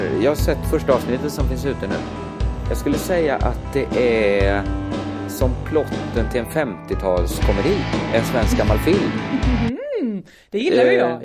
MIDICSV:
0, 0, Header, 1, 6, 480
1, 0, Start_track
1, 0, Tempo, 502513
1, 1327, Time_signature, 4, 2, 24, 8
1, 9264, End_track
2, 0, Start_track
2, 0, Title_t, "Clean electric guitar"
2, 0, Program_c, 0, 27
2, 0, Note_on_c, 0, 45, 57
2, 0, Note_on_c, 0, 61, 62
2, 0, Note_on_c, 0, 64, 58
2, 129, Note_off_c, 0, 64, 0
2, 132, Note_on_c, 0, 64, 63
2, 373, Note_on_c, 0, 57, 57
2, 603, Note_off_c, 0, 61, 0
2, 610, Note_off_c, 0, 45, 0
2, 615, Note_on_c, 0, 61, 61
2, 847, Note_off_c, 0, 64, 0
2, 851, Note_on_c, 0, 64, 62
2, 1072, Note_off_c, 0, 57, 0
2, 1083, Note_on_c, 0, 57, 57
2, 1325, Note_off_c, 0, 57, 0
2, 1327, Note_on_c, 0, 52, 60
2, 1331, Note_off_c, 0, 61, 0
2, 1569, Note_off_c, 0, 64, 0
2, 1573, Note_on_c, 0, 64, 59
2, 1815, Note_on_c, 0, 59, 58
2, 2053, Note_off_c, 0, 64, 0
2, 2065, Note_on_c, 0, 64, 64
2, 2295, Note_on_c, 0, 55, 66
2, 2517, Note_off_c, 0, 59, 0
2, 2527, Note_off_c, 0, 52, 0
2, 2529, Note_on_c, 0, 59, 60
2, 2760, Note_off_c, 0, 64, 0
2, 2772, Note_on_c, 0, 64, 63
2, 3005, Note_off_c, 0, 55, 0
2, 3009, Note_on_c, 0, 55, 55
2, 3247, Note_on_c, 0, 48, 63
2, 3248, Note_off_c, 0, 59, 0
2, 3250, Note_off_c, 0, 64, 0
2, 3486, Note_on_c, 0, 64, 64
2, 3729, Note_on_c, 0, 60, 62
2, 3961, Note_off_c, 0, 64, 0
2, 3973, Note_on_c, 0, 64, 64
2, 4205, Note_off_c, 0, 55, 0
2, 4208, Note_on_c, 0, 55, 63
2, 4440, Note_off_c, 0, 60, 0
2, 4448, Note_off_c, 0, 48, 0
2, 4452, Note_on_c, 0, 60, 59
2, 4674, Note_off_c, 0, 64, 0
2, 4685, Note_on_c, 0, 64, 66
2, 4915, Note_off_c, 0, 55, 0
2, 4927, Note_on_c, 0, 55, 58
2, 5151, Note_off_c, 0, 55, 0
2, 5162, Note_on_c, 0, 55, 62
2, 5167, Note_off_c, 0, 64, 0
2, 5170, Note_off_c, 0, 60, 0
2, 5405, Note_on_c, 0, 67, 60
2, 5646, Note_on_c, 0, 62, 60
2, 5876, Note_off_c, 0, 67, 0
2, 5888, Note_on_c, 0, 67, 60
2, 6126, Note_off_c, 0, 55, 0
2, 6128, Note_off_c, 0, 62, 0
2, 6128, Note_off_c, 0, 67, 0
2, 6131, Note_on_c, 0, 52, 61
2, 6369, Note_on_c, 0, 62, 58
2, 6610, Note_on_c, 0, 68, 62
2, 6848, Note_on_c, 0, 59, 57
2, 7084, Note_on_c, 0, 45, 68
2, 7088, Note_off_c, 0, 59, 0
2, 7089, Note_off_c, 0, 62, 0
2, 7089, Note_off_c, 0, 68, 0
2, 7090, Note_off_c, 0, 52, 0
2, 7564, Note_on_c, 0, 57, 67
2, 7798, Note_on_c, 0, 52, 67
2, 8030, Note_off_c, 0, 57, 0
2, 8041, Note_on_c, 0, 57, 69
2, 8285, Note_off_c, 0, 45, 0
2, 8289, Note_on_c, 0, 61, 66
2, 8528, Note_on_c, 0, 64, 69
2, 8762, Note_off_c, 0, 57, 0
2, 8774, Note_on_c, 0, 57, 68
2, 9001, Note_off_c, 0, 52, 0
2, 9006, Note_off_c, 0, 64, 0
2, 9007, Note_off_c, 0, 61, 0
2, 9008, Note_on_c, 0, 42, 73
2, 9010, Note_off_c, 0, 57, 0
2, 9264, Note_off_c, 0, 42, 0
2, 9264, End_track
3, 0, Start_track
3, 0, Title_t, "Overdriven electric guitar"
3, 0, Program_c, 1, 29
3, 7079, Note_on_c, 1, 45, 94
3, 7084, Note_on_c, 1, 52, 93
3, 7090, Note_on_c, 1, 57, 94
3, 7093, Note_on_c, 1, 61, 99
3, 7100, Note_on_c, 1, 64, 92
3, 7786, Note_off_c, 1, 64, 0
3, 7789, Note_off_c, 1, 45, 0
3, 7791, Note_off_c, 1, 52, 0
3, 7794, Note_off_c, 1, 57, 0
3, 7798, Note_on_c, 1, 64, 87
3, 7803, Note_off_c, 1, 61, 0
3, 7807, Note_on_c, 1, 61, 77
3, 7809, Note_on_c, 1, 57, 78
3, 7819, Note_on_c, 1, 52, 65
3, 7823, Note_on_c, 1, 45, 65
3, 8986, Note_off_c, 1, 64, 0
3, 8991, Note_off_c, 1, 61, 0
3, 8992, Note_off_c, 1, 57, 0
3, 8994, Note_off_c, 1, 45, 0
3, 8997, Note_off_c, 1, 52, 0
3, 8998, Note_on_c, 1, 42, 90
3, 9003, Note_on_c, 1, 49, 96
3, 9006, Note_on_c, 1, 54, 88
3, 9016, Note_on_c, 1, 58, 95
3, 9018, Note_on_c, 1, 61, 100
3, 9264, Note_off_c, 1, 42, 0
3, 9264, Note_off_c, 1, 49, 0
3, 9264, Note_off_c, 1, 54, 0
3, 9264, Note_off_c, 1, 58, 0
3, 9264, Note_off_c, 1, 61, 0
3, 9264, End_track
4, 0, Start_track
4, 0, Title_t, "Distorted electric guitar"
4, 0, Program_c, 2, 30
4, 8281, Note_on_c, 2, 57, 88
4, 8293, Note_on_c, 2, 52, 78
4, 8303, Note_on_c, 2, 45, 71
4, 8509, Note_off_c, 2, 45, 0
4, 8509, Note_off_c, 2, 57, 0
4, 8515, Note_off_c, 2, 52, 0
4, 8520, Note_on_c, 2, 45, 72
4, 8532, Note_on_c, 2, 52, 80
4, 8546, Note_on_c, 2, 57, 91
4, 8988, Note_off_c, 2, 45, 0
4, 8994, Note_off_c, 2, 52, 0
4, 9001, Note_off_c, 2, 57, 0
4, 9264, End_track
5, 0, Start_track
5, 0, Title_t, "Fingered electric bass"
5, 0, Program_c, 3, 33
5, 0, Note_on_c, 3, 33, 88
5, 238, Note_off_c, 3, 33, 0
5, 374, Note_on_c, 3, 40, 78
5, 1200, Note_off_c, 3, 40, 0
5, 1335, Note_on_c, 3, 28, 91
5, 2160, Note_off_c, 3, 28, 0
5, 2293, Note_on_c, 3, 35, 82
5, 3119, Note_off_c, 3, 35, 0
5, 3251, Note_on_c, 3, 36, 88
5, 4079, Note_off_c, 3, 36, 0
5, 4207, Note_on_c, 3, 43, 80
5, 5037, Note_off_c, 3, 43, 0
5, 5168, Note_on_c, 3, 31, 91
5, 5997, Note_off_c, 3, 31, 0
5, 7088, Note_on_c, 3, 33, 96
5, 7295, Note_off_c, 3, 33, 0
5, 7318, Note_on_c, 3, 33, 80
5, 7943, Note_off_c, 3, 33, 0
5, 8047, Note_on_c, 3, 45, 104
5, 8254, Note_off_c, 3, 45, 0
5, 8289, Note_on_c, 3, 33, 81
5, 8495, Note_off_c, 3, 33, 0
5, 9008, Note_on_c, 3, 30, 95
5, 9264, Note_off_c, 3, 30, 0
5, 9264, End_track
6, 0, Start_track
6, 0, Title_t, "Drums"
6, 139, Note_on_c, 9, 46, 44
6, 235, Note_off_c, 9, 46, 0
6, 372, Note_on_c, 9, 36, 98
6, 372, Note_on_c, 9, 46, 63
6, 468, Note_off_c, 9, 36, 0
6, 468, Note_off_c, 9, 46, 0
6, 613, Note_on_c, 9, 36, 64
6, 613, Note_on_c, 9, 46, 44
6, 708, Note_off_c, 9, 36, 0
6, 708, Note_off_c, 9, 46, 0
6, 857, Note_on_c, 9, 46, 57
6, 863, Note_on_c, 9, 38, 90
6, 952, Note_off_c, 9, 46, 0
6, 959, Note_off_c, 9, 38, 0
6, 1100, Note_on_c, 9, 46, 46
6, 1195, Note_off_c, 9, 46, 0
6, 1336, Note_on_c, 9, 36, 94
6, 1339, Note_on_c, 9, 46, 62
6, 1431, Note_off_c, 9, 36, 0
6, 1435, Note_off_c, 9, 46, 0
6, 1584, Note_on_c, 9, 46, 46
6, 1680, Note_off_c, 9, 46, 0
6, 1815, Note_on_c, 9, 46, 60
6, 1822, Note_on_c, 9, 38, 90
6, 1911, Note_off_c, 9, 46, 0
6, 1917, Note_off_c, 9, 38, 0
6, 1948, Note_on_c, 9, 38, 28
6, 2044, Note_off_c, 9, 38, 0
6, 2064, Note_on_c, 9, 46, 48
6, 2159, Note_off_c, 9, 46, 0
6, 2296, Note_on_c, 9, 36, 91
6, 2303, Note_on_c, 9, 46, 58
6, 2392, Note_off_c, 9, 36, 0
6, 2398, Note_off_c, 9, 46, 0
6, 2536, Note_on_c, 9, 36, 65
6, 2545, Note_on_c, 9, 46, 40
6, 2631, Note_off_c, 9, 36, 0
6, 2641, Note_off_c, 9, 46, 0
6, 2785, Note_on_c, 9, 46, 56
6, 2792, Note_on_c, 9, 38, 93
6, 2881, Note_off_c, 9, 46, 0
6, 2888, Note_off_c, 9, 38, 0
6, 3021, Note_on_c, 9, 46, 42
6, 3117, Note_off_c, 9, 46, 0
6, 3253, Note_on_c, 9, 36, 89
6, 3262, Note_on_c, 9, 46, 50
6, 3348, Note_off_c, 9, 36, 0
6, 3357, Note_off_c, 9, 46, 0
6, 3499, Note_on_c, 9, 46, 41
6, 3595, Note_off_c, 9, 46, 0
6, 3733, Note_on_c, 9, 46, 53
6, 3740, Note_on_c, 9, 38, 90
6, 3829, Note_off_c, 9, 46, 0
6, 3835, Note_off_c, 9, 38, 0
6, 3859, Note_on_c, 9, 38, 29
6, 3955, Note_off_c, 9, 38, 0
6, 3971, Note_on_c, 9, 46, 46
6, 4066, Note_off_c, 9, 46, 0
6, 4204, Note_on_c, 9, 46, 55
6, 4207, Note_on_c, 9, 36, 97
6, 4299, Note_off_c, 9, 46, 0
6, 4303, Note_off_c, 9, 36, 0
6, 4449, Note_on_c, 9, 36, 65
6, 4452, Note_on_c, 9, 46, 42
6, 4544, Note_off_c, 9, 36, 0
6, 4547, Note_off_c, 9, 46, 0
6, 4693, Note_on_c, 9, 46, 57
6, 4699, Note_on_c, 9, 38, 88
6, 4788, Note_off_c, 9, 46, 0
6, 4795, Note_off_c, 9, 38, 0
6, 4928, Note_on_c, 9, 46, 45
6, 5023, Note_off_c, 9, 46, 0
6, 5169, Note_on_c, 9, 36, 90
6, 5171, Note_on_c, 9, 46, 59
6, 5265, Note_off_c, 9, 36, 0
6, 5266, Note_off_c, 9, 46, 0
6, 5411, Note_on_c, 9, 46, 45
6, 5506, Note_off_c, 9, 46, 0
6, 5647, Note_on_c, 9, 46, 62
6, 5654, Note_on_c, 9, 38, 97
6, 5742, Note_off_c, 9, 46, 0
6, 5749, Note_off_c, 9, 38, 0
6, 5891, Note_on_c, 9, 36, 69
6, 5895, Note_on_c, 9, 46, 46
6, 5987, Note_off_c, 9, 36, 0
6, 5990, Note_off_c, 9, 46, 0
6, 6612, Note_on_c, 9, 36, 48
6, 6708, Note_off_c, 9, 36, 0
6, 6851, Note_on_c, 9, 36, 70
6, 6946, Note_off_c, 9, 36, 0
6, 6977, Note_on_c, 9, 38, 64
6, 7073, Note_off_c, 9, 38, 0
6, 7088, Note_on_c, 9, 49, 109
6, 7091, Note_on_c, 9, 36, 104
6, 7183, Note_off_c, 9, 49, 0
6, 7186, Note_off_c, 9, 36, 0
6, 7328, Note_on_c, 9, 51, 66
6, 7424, Note_off_c, 9, 51, 0
6, 7570, Note_on_c, 9, 51, 85
6, 7577, Note_on_c, 9, 38, 111
6, 7666, Note_off_c, 9, 51, 0
6, 7673, Note_off_c, 9, 38, 0
6, 7809, Note_on_c, 9, 51, 73
6, 7905, Note_off_c, 9, 51, 0
6, 8048, Note_on_c, 9, 36, 90
6, 8050, Note_on_c, 9, 51, 95
6, 8144, Note_off_c, 9, 36, 0
6, 8146, Note_off_c, 9, 51, 0
6, 8285, Note_on_c, 9, 51, 69
6, 8289, Note_on_c, 9, 36, 84
6, 8381, Note_off_c, 9, 51, 0
6, 8384, Note_off_c, 9, 36, 0
6, 8527, Note_on_c, 9, 51, 96
6, 8534, Note_on_c, 9, 38, 108
6, 8623, Note_off_c, 9, 51, 0
6, 8629, Note_off_c, 9, 38, 0
6, 8767, Note_on_c, 9, 51, 71
6, 8863, Note_off_c, 9, 51, 0
6, 9003, Note_on_c, 9, 51, 100
6, 9007, Note_on_c, 9, 36, 99
6, 9098, Note_off_c, 9, 51, 0
6, 9102, Note_off_c, 9, 36, 0
6, 9264, End_track
0, 0, End_of_file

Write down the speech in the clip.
Jag har sett första avsnittet som finns ute nu. Jag skulle säga att det är som plotten till en 50-talskomedi. En svensk gammal film. Mm, det gillar ju Eh, jag.